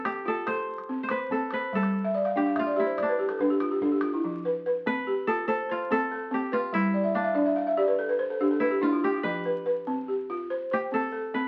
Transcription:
Already playing: balafon C4 B4, kora A4 B4
0.05 kora G4, calabash thump, calabash click
0.26 balafon F4, kora A4
0.47 balafon A4, kora C5, calabash thump, calabash click
0.78 calabash click
0.89 balafon C4
1.03 kora C5
1.09 kora B4, balafon C5, calabash click
1.30 balafon C4, kora A4, calabash thump
1.51 kora B4, balafon C5, calabash click
1.73 balafon G3, kora A4, calabash thump
1.83 calabash click
2.04 balafon E5
2.15 balafon D5
2.25 balafon F5, calabash click
2.36 balafon D4 G5, kora G4
2.46 balafon F5
2.56 kora F4, balafon E5, calabash thump, calabash click
2.67 balafon D5
2.76 kora E4, balafon G4 E5
2.86 balafon C5
2.97 balafon D5, calabash thump, calabash click
3.03 kora D4
3.09 balafon B4
3.19 balafon G4
3.29 balafon A4, calabash click
3.39 balafon D4 B4, calabash thump, calabash click
3.50 balafon G4
3.60 balafon F4, calabash click
3.71 balafon G4
3.81 balafon D4 A4, calabash thump
3.92 balafon G4
4.01 balafon F4, calabash click
4.14 balafon E4
4.24 balafon F3
4.45 balafon B4
4.66 balafon B4
4.86 balafon C4, kora B4
5.07 balafon G4
5.27 balafon F4, kora A4
5.48 kora A4, balafon C5
5.70 kora F4, balafon C5
5.91 balafon C4, kora A4
6.11 balafon A4
6.31 balafon C4, kora G4
6.52 kora F4, balafon B4
6.73 balafon G3, kora E4
6.94 balafon D5
7.04 balafon E5
7.14 kora D4, balafon F5
7.24 balafon E5
7.35 balafon D4 D5
7.46 balafon E5
7.56 balafon F5
7.67 balafon E5
7.77 balafon G4 D5
7.88 balafon B4
7.99 balafon A4
8.09 balafon B4
8.19 balafon C5
8.30 balafon A4
8.41 balafon D4 G4
8.51 balafon A4
8.60 kora E4, balafon B4
8.71 balafon G4
8.81 balafon D4 E4, kora F4
8.92 balafon F4
9.03 balafon G4, kora G4
9.13 balafon F4
9.23 balafon F3, kora B4
9.45 balafon B4
9.66 balafon B4
9.87 balafon C4
10.08 balafon G4
10.30 balafon F4
10.50 balafon C5
10.71 kora G4, balafon C5
10.92 balafon C4, kora A4
11.12 balafon A4
11.34 balafon C4, kora B4

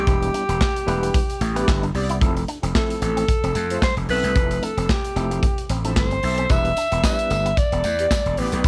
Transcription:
Already playing: alto saxophone G4
0.07 slap bass E1, tine electric piano G3 B3 D4 E4 G4, kick, closed hi-hat
0.22 muted clean electric guitar stroke, closed hi-hat
0.34 clean electric guitar D4, closed hi-hat
0.49 slap bass E1, clean electric guitar B3, closed hi-hat
0.61 muted clean electric guitar stroke, kick, snare, clap
0.76 closed hi-hat
0.87 slap bass E1, tine electric piano G3 B3 D4 E4 B4, clean electric guitar A3, closed hi-hat
1.03 clean electric guitar B3, closed hi-hat
1.14 muted clean electric guitar stroke, kick, closed hi-hat
1.30 closed hi-hat
1.41 slap bass A1, clean electric guitar A3, closed hi-hat
1.55 tine electric piano G3 B3 D4 E4 B4, analog polysynth B3 G4 D5, clean electric guitar B3, closed hi-hat
1.68 slap bass G1, kick, snare, clap
1.83 clean electric guitar D4, closed hi-hat
1.94 slap bass C2, analog polysynth B3 G4 D5, muted clean electric guitar stroke, open hi-hat
2.10 clean electric guitar E4, closed hi-hat
2.21 slap bass F1, tine electric piano F3 A3 C4 E4 A4, kick, closed hi-hat
2.37 muted clean electric guitar stroke, closed hi-hat
2.48 clean electric guitar D4, closed hi-hat
2.63 slap bass F1, clean electric guitar C4, tine electric piano E4 A4, closed hi-hat
2.74 tine electric piano F3 A3 C4 E4 A4, alto saxophone A4, muted clean electric guitar stroke, kick, snare, clap
2.90 closed hi-hat
3.02 slap bass A1, clean electric guitar A3, alto saxophone A4, closed hi-hat
3.17 clean electric guitar C4, closed hi-hat
3.28 muted clean electric guitar stroke, kick, closed hi-hat
3.43 slap bass F1, clean electric guitar C4, closed hi-hat
3.55 slap bass F2, clean electric guitar A3, closed hi-hat
3.70 analog polysynth A3 F4 C5, closed hi-hat
3.82 clean electric guitar G3, alto saxophone C5, kick, snare, clap
3.97 slap bass F1, closed hi-hat
4.08 slap bass B1, analog polysynth C4 A4 E5, alto saxophone B4, muted clean electric guitar stroke, open hi-hat
4.23 slap bass C2, clean electric guitar A3, closed hi-hat
4.35 slap bass F1, tine electric piano F3 A3 C4 E4 A4, kick, closed hi-hat
4.51 muted clean electric guitar stroke, closed hi-hat
4.63 clean electric guitar D4, alto saxophone A4, closed hi-hat
4.77 slap bass F1, clean electric guitar C4, closed hi-hat
4.89 alto saxophone G4, muted clean electric guitar stroke, kick, snare, clap
5.05 closed hi-hat
5.16 slap bass F1, tine electric piano F3 A3 C4 E4 A4, clean electric guitar C4, closed hi-hat
5.31 clean electric guitar A3, closed hi-hat
5.43 muted clean electric guitar stroke, kick, closed hi-hat
5.58 closed hi-hat
5.69 slap bass A1, clean electric guitar C4, closed hi-hat
5.85 tine electric piano F3 A3 C4 E4 A4, analog polysynth C4 A4 E5, clean electric guitar D4, closed hi-hat
5.96 slap bass G1, alto saxophone C5, kick, snare, clap
6.11 clean electric guitar C4, closed hi-hat
6.23 slap bass B1, analog polysynth C4 A4 E5, muted clean electric guitar stroke, open hi-hat
6.38 clean electric guitar C4, closed hi-hat
6.49 slap bass E1, tine electric piano G3 B3 D4 E4 B4, alto saxophone E5, kick, closed hi-hat, tambourine
6.65 muted clean electric guitar stroke, closed hi-hat
6.77 clean electric guitar D4, closed hi-hat, tambourine
6.91 slap bass E1, clean electric guitar B3, tine electric piano E4 B4, closed hi-hat
7.03 tine electric piano G3 B3 D4 E4 B4, alto saxophone E5, muted clean electric guitar stroke, kick, snare, clap, tambourine
7.19 closed hi-hat
7.30 slap bass G1, clean electric guitar A3, closed hi-hat, tambourine
7.46 clean electric guitar B3, closed hi-hat
7.57 alto saxophone D5, muted clean electric guitar stroke, kick, closed hi-hat, tambourine
7.72 slap bass E1, clean electric guitar B3, closed hi-hat
7.84 slap bass E2, clean electric guitar A3, closed hi-hat, tambourine
7.99 analog polysynth B3 G4 D5, closed hi-hat
8.11 clean electric guitar G3, kick, snare, clap, tambourine
8.26 slap bass E1, closed hi-hat
8.37 slap bass A1, analog polysynth B3 G4 D5, alto saxophone B4, muted clean electric guitar stroke, open hi-hat
8.52 slap bass B1, clean electric guitar A3, closed hi-hat
8.64 slap bass E1, tine electric piano G3 B3 D4, kick, closed hi-hat

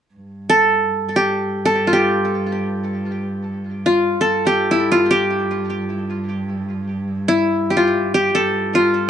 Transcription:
0.14 cello G2
0.50 qanun A4
1.16 qanun G4
1.65 qanun A4
1.87 qanun F4
1.93 qanun G4
3.86 qanun F4
4.21 qanun A4
4.28 cello G2
4.47 qanun G4
4.71 qanun E4
4.92 qanun F4
5.11 qanun G4
7.28 qanun E4
7.70 qanun G4
7.77 qanun F4
8.14 qanun G4
8.35 qanun A4
8.40 cello G2
8.75 qanun F4

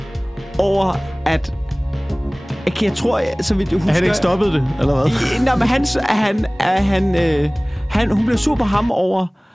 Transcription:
Already playing: violin section A#3 F4 G#4 C#5, synth texture A#5, sub drop
0.15 kick, closed hi-hat
0.37 snare
0.54 upright bass C#2, closed hi-hat
0.74 vibraphone F5, closed hi-hat
0.93 snare, closed hi-hat
1.32 kick, closed hi-hat
1.53 kick
1.71 upright bass C#2, violin section G#3 C#4 F4, kick, closed hi-hat
1.93 snare
2.09 tine electric piano G#3 C#4 F4, kick, closed hi-hat
2.31 upright bass D#2, snare
2.49 snare, closed hi-hat
2.87 tine electric piano G#3 C#4 F4, snare, closed hi-hat
3.12 vibraphone G#5
3.27 closed hi-hat
3.48 kick
3.66 upright bass G#1, snare, closed hi-hat
3.87 closed hi-hat
4.05 vibraphone F5, snare, closed hi-hat
4.27 snare
4.43 upright bass G#1, vibraphone G#5, closed hi-hat
4.66 snare
4.83 upright bass B1, violin section B3 C#4 F#4, vibraphone F#5, kick, closed hi-hat
5.05 snare
5.22 tine electric piano B3 C#4 F#4, snare, open hi-hat
5.60 vibraphone F#5, snare, closed hi-hat
5.99 tine electric piano B3 C#4 F#4, closed hi-hat
6.22 snare
6.38 kick, closed hi-hat
6.61 snare
6.78 upright bass C#2, closed hi-hat
6.99 vibraphone F#5, closed hi-hat
7.17 snare, closed hi-hat
7.56 kick, closed hi-hat
7.76 kick
7.95 upright bass G#1, violin section G#3 D#4 A#5, kick, closed hi-hat
8.17 snare
8.33 tine electric piano A#3 D#4 G#4, kick, closed hi-hat
8.54 upright bass A#1, snare
8.73 snare, closed hi-hat

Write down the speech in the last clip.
over at... Okay, jeg tror, jeg, så vidt jeg husker... han ikke stoppet det, eller hvad? I- Nå, men han, han, han, øh, han, hun bliver sur på ham over,